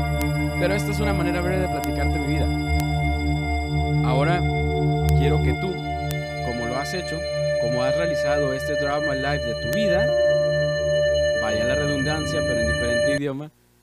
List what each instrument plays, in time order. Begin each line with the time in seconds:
Already playing: synth drone D2 D3, ambient pad F5
5.57 synth drone D2 D3, ambient pad D5
10.08 grand piano F4
11.50 grand piano G2
12.20 grand piano F2